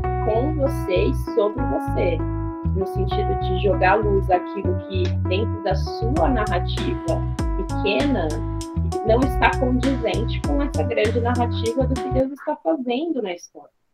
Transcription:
<<
  \new Staff \with { instrumentName = "Grand piano" } { \time 5/4 \key b \dorian \tempo 4 = 98 fis'4 e'4 e'8 cis'4 e'4 fis'8 | fis'4 e'4 e'8 d'4 e'4 fis'8 | fis'4 e'4 e'8 cis'4 e'4 fis'8 | fis'4 e'4 e'8 d'4 e'4 fis'8 | }
  \new Staff \with { instrumentName = "Fingered electric bass" } { \clef bass \time 5/4 \key b \dorian b,,8 b,,4 b,,8 r8 gis,,16 r16 gis,,4~ gis,,16 e,16 r16 b,,16 | b,,8 b,,4 b,,8 r8 fis,16 r16 fis,4~ fis,16 d,16 r16 b,,16 | b,,8 b,,4 b,,8 r8 gis,,16 r16 gis,,4~ gis,,16 e,16 r16 b,,16 | b,,8 b,,4 b,,8 r8 fis,16 r16 fis,4~ fis,16 d,16 r16 b,,16 | }
  \new DrumStaff \with { instrumentName = "Drums" } \drummode { \time 5/4 r4 r4 r4 r4 r4 | r4 r4 r4 r4 r4 | <hh bd>8 hh8 <hh sn>8 hh8 <hh bd>8 hh8 <hh sn>8 hh8 hh8 hh8 | <hh bd>8 hh8 <hh sn>8 hh8 <hh bd>8 hh8 <hh sn>8 hh8 hh8 <hh sn>8 | }
>>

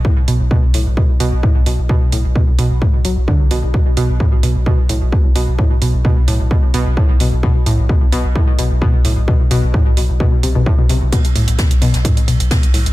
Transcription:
<<
  \new Staff \with { instrumentName = "Synth arpeggio sound" } { \clef bass \time 4/4 \tempo 4 = 130 a,16 r16 b,16 r16 b,16 r16 a,16 r16 b,16 r16 b,16 r16 a,16 r16 b,16 r16 | b,16 r16 a,16 r16 b,16 r16 b,16 r16 a,16 r16 fis16 r16 d16 r16 b,16 r16 | b,16 r16 b,16 r16 a,16 r16 b,16 r16 b,16 r16 a,16 r16 b,16 r16 b,16 r16 | a,16 r16 b,16 r16 b,16 r16 a,16 r16 b,16 r16 b,16 r16 a,16 r16 b,16 r16 |
b,16 r16 a,16 r16 b,16 r16 b,16 r16 a,16 r16 b,16 r16 b,16 r16 a,16 r16 | b,16 r16 b,16 r16 a,16 r16 b,16 r16 b,16 r16 c16 b,16 a,16 b,16 c16 r16 | b,16 r16 a,16 r16 b,16 r16 b,16 r16 a,16 r16 b,16 r16 b,16 r16 a,16 r16 | }
  \new Staff \with { instrumentName = "Sub bass" } { \clef bass \time 4/4 r8 b,,16 b,,16 r16 b,,16 b,,16 b,,16 r8 b,,16 b,,16 r16 b,,16 b,,16 b,,16 | r8 b,,16 b,,16 r16 b,,16 b,,16 b,,16 r8 b,,16 b,,16 r16 b,,16 b,,16 b,,16 | r8 b,,16 b,,16 r16 b,,16 b,,16 b,,16 r8 b,,16 b,,16 r16 b,,16 b,,16 b,,16 | r8 b,,16 b,,16 r16 b,,16 b,,16 b,,16 r8 b,,16 b,,16 r16 b,,16 b,,16 b,,16 |
r8 b,,16 b,,16 r16 b,,16 b,,16 b,,16 r8 b,,16 b,,16 r16 b,,16 b,,16 b,,16 | r8 b,,16 b,,16 r16 b,,16 b,,16 b,,16 r8 b,,16 b,,16 r16 b,,16 b,,16 b,,16 | r8 b,,16 b,,16 r16 b,,16 b,,16 b,,16 r8 b,,16 b,,16 r16 b,,16 b,,16 b,,16 | }
  \new DrumStaff \with { instrumentName = "Drums" } \drummode { \time 4/4 bd8 hho8 bd8 hho8 bd8 hho8 bd8 hho8 | bd8 hho8 bd8 hho8 bd8 hho8 bd8 hho8 | bd8 hho8 bd8 hho8 bd8 hho8 bd8 hho8 | bd8 hho8 bd8 hho8 bd8 hho8 bd8 hho8 |
bd8 hho8 bd8 hho8 bd8 hho8 bd8 hho8 | bd8 hho8 bd8 hho8 bd8 hho8 bd8 hho8 | <hh bd cymr>16 <hh cymr>16 <hho cymr>16 hh16 <hh bd cymr sn>16 hh16 <hho cymr>16 <hh sn>16 <hh bd cymr>16 hh16 <hho cymr>16 <hh cymr>16 <hh bd cymr sn>16 hh16 <hho cymr>16 <hh cymr>16 | }
>>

